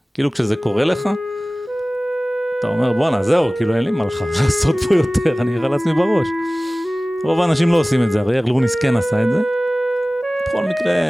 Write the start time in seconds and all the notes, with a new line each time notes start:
0.31 G#4
1.67 B4
3.40 A#4
3.84 G#4
4.73 F#4
5.58 E4
6.85 F#4
7.27 G#4
8.53 A#4
8.96 B4
10.22 C#5
10.66 D#5